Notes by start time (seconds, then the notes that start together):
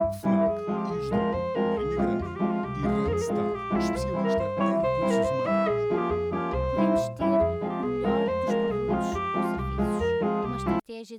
0.03 G2
0.23 E3 G3 C4 E4
0.40 A#4
0.46 F2 G#4
0.67 F3 G#3 C4 F4
0.77 G4
0.90 C2 G#4
1.11 F3 G#3 C4 F4 A#4
1.32 F2 C5
1.55 F3 G#3 C4 F4 A#4
1.77 C2 G#4
1.96 F3 G#3 C4 F4
2.19 F2 G4
2.26 F4
2.36 F3 G4
2.40 G#3 C4 F4
2.50 F4
2.63 C2 G4
2.83 F3 G#3 C4 F4 G#4
3.05 F2 A#4
3.13 G#4
3.21 A#4
3.26 G#1 F3 G#3 C4 F4 A#4
3.32 G#4
3.50 A#1
3.55 G4
3.70 C2 F3 G#3 C4 F4
3.75 E4
3.93 C2 C5
4.13 E3 G3 C4 E4
4.24 A#4
4.36 G2 C5
4.57 E3 G3 C4 E4 C#5
4.80 C2 C5
5.01 E3 G3 C4 E4
5.10 A#4
5.23 G2 C5
5.44 E3 G3 C4 E4 E5
5.67 A#1 G#4
5.90 F3 A#3 C#4 F4
5.97 G4
6.09 F2 G#4
6.31 F3 A#3 C#4 F4 G4
6.51 C2 C5
6.74 C3 E3 G3 C4
6.78 E4
6.95 A#2
7.19 G2 E3 G3 C4 E4
7.39 F2 G#4
7.61 F3 G#3 C4 F4
7.69 G4
7.83 C2 G#4
8.03 F3 G#3 C4 F4 A#4
8.26 F2 C5
8.46 F3 G#3 C4 F4 A#4
8.68 C2 G#4
8.88 F3 G#3 C4 F4
8.93 F4
9.12 F2 G4
9.34 F3 G#3 C4 F4
9.44 F4
9.55 C2 G4
9.77 F3 G#3 C4 F4 G#4
9.99 F2 A#4
10.20 F3 G#3 C4 F4 G#4
10.42 C2 G4
10.66 F3 G#3 C4 E4 F4